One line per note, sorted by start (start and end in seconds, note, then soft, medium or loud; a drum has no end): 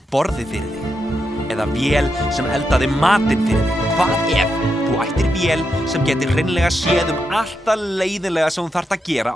0.27 0.36 D2 soft
0.27 3.49 F3 soft
0.27 1.87 A3 medium
0.27 3.48 D4 soft
0.27 3.49 D4 medium
0.27 3.49 F4 medium
0.27 5.13 A4 medium
0.27 1.87 A4 medium
0.27 1.88 A4 medium
0.27 0.38 A4 soft
0.27 0.38 F5 soft
0.27 taiko medium
0.55 0.63 D2 soft
0.55 0.64 A4 soft
0.55 0.64 F5 soft
0.82 0.90 D2 soft
0.82 0.91 A4 soft
0.82 0.92 F5 soft
1.09 1.18 D2 soft
1.09 1.19 A4 soft
1.09 1.19 F5 soft
1.09 taiko soft
1.38 1.46 D2 soft
1.38 1.46 A4 soft
1.38 1.46 F5 soft
1.64 1.72 D2 soft
1.64 1.74 A4 soft
1.64 1.73 F5 soft
1.90 1.99 D2 medium
1.90 2.45 F4 medium
1.90 2.00 A4 medium
1.90 2.43 F5 medium
1.90 2.44 F5 medium
1.90 2.00 F5 medium
1.90 taiko medium
2.19 2.27 D2 medium
2.19 2.27 A4 soft
2.19 2.27 F5 soft
2.45 2.53 D2 medium
2.45 2.99 D4 medium
2.45 2.53 A4 medium
2.45 2.99 D5 medium
2.45 2.53 F5 medium
2.70 2.80 D2 medium
2.70 2.80 A4 medium
2.70 2.80 F5 medium
2.70 taiko medium
2.98 3.07 D2 medium
2.98 3.52 A3 loud
2.98 3.52 A4 medium
2.98 3.07 A4 medium
2.98 3.53 A4 medium
2.98 3.07 F5 medium
3.26 3.34 D2 medium
3.26 3.34 A4 medium
3.26 3.34 F5 medium
3.51 3.62 A1 medium
3.51 5.13 E3 medium
3.51 5.13 C#4 medium
3.51 5.17 C#4 medium
3.51 4.62 E4 loud
3.51 6.87 E4 medium
3.51 3.61 A4 medium
3.51 3.61 C#5 medium
3.51 4.59 E5 loud
3.51 4.63 E5 loud
3.51 taiko loud
3.80 3.88 A1 medium
3.80 3.89 A4 medium
3.80 3.88 C#5 medium
4.07 4.15 A1 medium
4.07 4.15 A4 medium
4.07 4.15 C#5 medium
4.33 4.42 A1 medium
4.33 4.44 A4 medium
4.33 4.44 C#5 medium
4.33 taiko medium
4.61 4.70 A1 medium
4.61 5.03 C#4 medium
4.61 4.70 A4 medium
4.61 5.02 C#5 medium
4.61 5.03 C#5 medium
4.61 4.70 C#5 medium
4.90 4.98 A1 medium
4.90 4.98 A4 medium
4.90 4.98 C#5 soft
5.02 5.17 D4 medium
5.02 5.17 D5 medium
5.15 5.25 C2 medium
5.15 6.55 G3 medium
5.15 6.87 C4 medium
5.15 6.55 C4 medium
5.15 6.28 E4 medium
5.15 6.87 G4 medium
5.15 5.25 G4 medium
5.15 5.25 C5 soft
5.15 6.30 E5 medium
5.15 taiko medium
5.44 5.54 C2 soft
5.44 5.54 G4 soft
5.44 5.54 C5 soft
5.44 taiko low-mid soft
5.72 5.82 C2 soft
5.72 5.82 G4 soft
5.72 5.82 C5 soft
5.72 taiko low-mid medium
6.01 6.10 C2 soft
6.01 6.10 G4 soft
6.01 6.10 C5 soft
6.01 taiko mid medium
6.29 6.39 C2 soft
6.29 6.38 G4 soft
6.29 6.38 C5 soft
6.29 taiko low-mid medium
6.58 6.68 C2 soft
6.58 6.67 G4 soft
6.58 6.67 C5 soft
6.58 taiko low medium
6.85 7.19 D2 medium
6.85 7.11 F3 medium
6.85 7.18 A3 medium
6.85 7.19 D4 loud
6.85 7.19 F4 medium
6.85 7.11 F4 medium
6.85 7.19 F4 medium
6.85 7.19 A4 medium
6.85 7.19 D5 medium
6.85 7.20 D5 medium
6.85 7.18 E5 loud
6.85 7.19 E5 medium